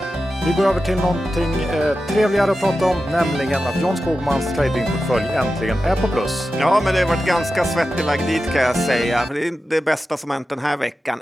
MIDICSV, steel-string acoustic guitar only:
0, 0, Header, 1, 2, 480
1, 0, Start_track
1, 0, Key_signature, 0, "major"
1, 0, Tempo, 277521
1, 242, Time_signature, 4, 2, 24, 8
1, 16070, End_track
2, 0, Start_track
2, 0, Title_t, "Steel-string acoustic guitar"
2, 0, Program_c, 0, 25
2, 0, Note_on_c, 0, 47, 90
2, 222, Note_off_c, 0, 47, 0
2, 247, Note_on_c, 0, 48, 89
2, 717, Note_on_c, 0, 52, 91
2, 718, Note_on_c, 0, 55, 96
2, 732, Note_on_c, 0, 60, 87
2, 744, Note_on_c, 0, 64, 101
2, 973, Note_off_c, 0, 64, 0
2, 975, Note_off_c, 0, 52, 0
2, 976, Note_off_c, 0, 55, 0
2, 983, Note_off_c, 0, 60, 0
2, 994, Note_on_c, 0, 64, 62
2, 1021, Note_on_c, 0, 60, 47
2, 1163, Note_off_c, 0, 48, 0
2, 1195, Note_on_c, 0, 43, 86
2, 1197, Note_off_c, 0, 64, 0
2, 1210, Note_off_c, 0, 60, 0
2, 1678, Note_on_c, 0, 52, 98
2, 1688, Note_on_c, 0, 55, 97
2, 1702, Note_on_c, 0, 60, 93
2, 1711, Note_on_c, 0, 64, 100
2, 1923, Note_off_c, 0, 64, 0
2, 1936, Note_off_c, 0, 52, 0
2, 1942, Note_off_c, 0, 55, 0
2, 1944, Note_on_c, 0, 64, 60
2, 1949, Note_off_c, 0, 60, 0
2, 1975, Note_on_c, 0, 60, 50
2, 2117, Note_off_c, 0, 43, 0
2, 2152, Note_off_c, 0, 64, 0
2, 2162, Note_on_c, 0, 43, 90
2, 2168, Note_off_c, 0, 60, 0
2, 2639, Note_on_c, 0, 50, 87
2, 2652, Note_on_c, 0, 55, 84
2, 2661, Note_on_c, 0, 59, 90
2, 2671, Note_on_c, 0, 67, 88
2, 2876, Note_off_c, 0, 67, 0
2, 2897, Note_off_c, 0, 50, 0
2, 2897, Note_on_c, 0, 67, 60
2, 2904, Note_off_c, 0, 55, 0
2, 2908, Note_off_c, 0, 59, 0
2, 2934, Note_on_c, 0, 59, 45
2, 3081, Note_off_c, 0, 43, 0
2, 3109, Note_off_c, 0, 67, 0
2, 3127, Note_off_c, 0, 59, 0
2, 3128, Note_on_c, 0, 50, 84
2, 3569, Note_off_c, 0, 50, 0
2, 3590, Note_on_c, 0, 50, 91
2, 3600, Note_on_c, 0, 55, 84
2, 3612, Note_on_c, 0, 59, 94
2, 3622, Note_on_c, 0, 67, 92
2, 3844, Note_off_c, 0, 67, 0
2, 3853, Note_off_c, 0, 50, 0
2, 3858, Note_off_c, 0, 55, 0
2, 3864, Note_off_c, 0, 59, 0
2, 3864, Note_on_c, 0, 67, 61
2, 3896, Note_on_c, 0, 59, 52
2, 4073, Note_off_c, 0, 67, 0
2, 4082, Note_on_c, 0, 48, 87
2, 4089, Note_off_c, 0, 59, 0
2, 4571, Note_on_c, 0, 52, 86
2, 4583, Note_on_c, 0, 55, 92
2, 4596, Note_on_c, 0, 60, 106
2, 4600, Note_on_c, 0, 64, 105
2, 4816, Note_off_c, 0, 64, 0
2, 4824, Note_off_c, 0, 52, 0
2, 4830, Note_off_c, 0, 55, 0
2, 4836, Note_on_c, 0, 64, 65
2, 4837, Note_off_c, 0, 60, 0
2, 4870, Note_on_c, 0, 60, 47
2, 5001, Note_off_c, 0, 48, 0
2, 5039, Note_off_c, 0, 64, 0
2, 5049, Note_on_c, 0, 43, 77
2, 5056, Note_off_c, 0, 60, 0
2, 5515, Note_on_c, 0, 52, 89
2, 5520, Note_on_c, 0, 55, 96
2, 5533, Note_on_c, 0, 60, 96
2, 5546, Note_on_c, 0, 64, 106
2, 5758, Note_off_c, 0, 64, 0
2, 5776, Note_off_c, 0, 52, 0
2, 5779, Note_off_c, 0, 55, 0
2, 5779, Note_on_c, 0, 64, 62
2, 5786, Note_off_c, 0, 60, 0
2, 5819, Note_on_c, 0, 60, 49
2, 5965, Note_off_c, 0, 43, 0
2, 5991, Note_off_c, 0, 64, 0
2, 5993, Note_on_c, 0, 41, 89
2, 6011, Note_off_c, 0, 60, 0
2, 6460, Note_on_c, 0, 53, 85
2, 6474, Note_on_c, 0, 57, 89
2, 6484, Note_on_c, 0, 60, 94
2, 6494, Note_on_c, 0, 65, 95
2, 6707, Note_off_c, 0, 65, 0
2, 6728, Note_on_c, 0, 65, 61
2, 6729, Note_off_c, 0, 53, 0
2, 6736, Note_off_c, 0, 57, 0
2, 6736, Note_off_c, 0, 60, 0
2, 6756, Note_on_c, 0, 60, 52
2, 6917, Note_off_c, 0, 41, 0
2, 6945, Note_off_c, 0, 65, 0
2, 6945, Note_on_c, 0, 48, 87
2, 6960, Note_off_c, 0, 60, 0
2, 7423, Note_on_c, 0, 53, 87
2, 7435, Note_on_c, 0, 57, 96
2, 7444, Note_on_c, 0, 60, 97
2, 7452, Note_on_c, 0, 65, 106
2, 7667, Note_off_c, 0, 65, 0
2, 7687, Note_on_c, 0, 65, 63
2, 7690, Note_off_c, 0, 53, 0
2, 7696, Note_off_c, 0, 60, 0
2, 7697, Note_off_c, 0, 57, 0
2, 7717, Note_on_c, 0, 60, 49
2, 7873, Note_off_c, 0, 48, 0
2, 7905, Note_off_c, 0, 65, 0
2, 7907, Note_on_c, 0, 48, 93
2, 7920, Note_off_c, 0, 60, 0
2, 8394, Note_on_c, 0, 52, 94
2, 8412, Note_on_c, 0, 55, 94
2, 8422, Note_on_c, 0, 60, 98
2, 8424, Note_on_c, 0, 64, 90
2, 8834, Note_off_c, 0, 48, 0
2, 8859, Note_off_c, 0, 52, 0
2, 8868, Note_off_c, 0, 55, 0
2, 8873, Note_off_c, 0, 60, 0
2, 8874, Note_off_c, 0, 64, 0
2, 8892, Note_on_c, 0, 43, 82
2, 9352, Note_on_c, 0, 52, 87
2, 9356, Note_on_c, 0, 55, 97
2, 9369, Note_on_c, 0, 60, 96
2, 9382, Note_on_c, 0, 64, 97
2, 9806, Note_off_c, 0, 43, 0
2, 9818, Note_off_c, 0, 52, 0
2, 9820, Note_off_c, 0, 55, 0
2, 9826, Note_off_c, 0, 60, 0
2, 9832, Note_off_c, 0, 64, 0
2, 9838, Note_on_c, 0, 43, 93
2, 10318, Note_on_c, 0, 50, 82
2, 10329, Note_on_c, 0, 55, 97
2, 10339, Note_on_c, 0, 59, 92
2, 10345, Note_on_c, 0, 67, 101
2, 10565, Note_off_c, 0, 67, 0
2, 10578, Note_off_c, 0, 50, 0
2, 10583, Note_off_c, 0, 55, 0
2, 10585, Note_on_c, 0, 67, 54
2, 10588, Note_off_c, 0, 59, 0
2, 10618, Note_on_c, 0, 59, 49
2, 10759, Note_off_c, 0, 43, 0
2, 10794, Note_off_c, 0, 67, 0
2, 10809, Note_on_c, 0, 48, 81
2, 10810, Note_off_c, 0, 59, 0
2, 11278, Note_on_c, 0, 52, 89
2, 11291, Note_on_c, 0, 55, 103
2, 11295, Note_on_c, 0, 60, 94
2, 11308, Note_on_c, 0, 64, 106
2, 11516, Note_off_c, 0, 64, 0
2, 11536, Note_on_c, 0, 64, 53
2, 11537, Note_off_c, 0, 52, 0
2, 11544, Note_off_c, 0, 55, 0
2, 11546, Note_off_c, 0, 60, 0
2, 11573, Note_on_c, 0, 60, 48
2, 11724, Note_off_c, 0, 48, 0
2, 11749, Note_off_c, 0, 64, 0
2, 11751, Note_on_c, 0, 48, 93
2, 11767, Note_off_c, 0, 60, 0
2, 12232, Note_on_c, 0, 52, 94
2, 12242, Note_on_c, 0, 55, 96
2, 12248, Note_on_c, 0, 60, 95
2, 12260, Note_on_c, 0, 64, 99
2, 12674, Note_off_c, 0, 48, 0
2, 12696, Note_off_c, 0, 52, 0
2, 12701, Note_off_c, 0, 55, 0
2, 12704, Note_off_c, 0, 60, 0
2, 12710, Note_off_c, 0, 64, 0
2, 12718, Note_on_c, 0, 43, 82
2, 13189, Note_on_c, 0, 52, 93
2, 13205, Note_on_c, 0, 55, 93
2, 13209, Note_on_c, 0, 60, 87
2, 13222, Note_on_c, 0, 64, 98
2, 13452, Note_off_c, 0, 52, 0
2, 13452, Note_off_c, 0, 64, 0
2, 13459, Note_off_c, 0, 55, 0
2, 13462, Note_off_c, 0, 60, 0
2, 13473, Note_on_c, 0, 64, 62
2, 13505, Note_on_c, 0, 60, 52
2, 13637, Note_off_c, 0, 43, 0
2, 13676, Note_off_c, 0, 64, 0
2, 13692, Note_off_c, 0, 60, 0
2, 13695, Note_on_c, 0, 41, 89
2, 14153, Note_on_c, 0, 53, 93
2, 14166, Note_on_c, 0, 57, 88
2, 14174, Note_on_c, 0, 60, 95
2, 14188, Note_on_c, 0, 65, 97
2, 14605, Note_off_c, 0, 41, 0
2, 14616, Note_off_c, 0, 53, 0
2, 14622, Note_off_c, 0, 57, 0
2, 14626, Note_off_c, 0, 60, 0
2, 14633, Note_off_c, 0, 65, 0
2, 14641, Note_on_c, 0, 48, 80
2, 15112, Note_on_c, 0, 53, 89
2, 15126, Note_on_c, 0, 57, 100
2, 15136, Note_on_c, 0, 60, 108
2, 15141, Note_on_c, 0, 65, 95
2, 15557, Note_off_c, 0, 48, 0
2, 15574, Note_off_c, 0, 53, 0
2, 15581, Note_off_c, 0, 57, 0
2, 15586, Note_off_c, 0, 60, 0
2, 15588, Note_off_c, 0, 65, 0
2, 15598, Note_on_c, 0, 48, 92
2, 16070, Note_off_c, 0, 48, 0
2, 16070, End_track
0, 0, End_of_file